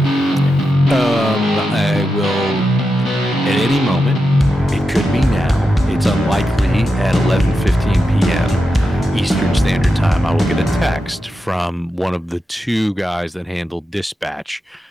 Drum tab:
HH |--------|--------|xxxxxxxx|xxxxxxxx|
SD |--------|--------|--o---o-|--o---o-|
BD |--------|--------|o--ooo--|o--ooo--|

HH |xxxxxxxx|--------|
SD |--o---o-|--------|
BD |o--ooo--|--------|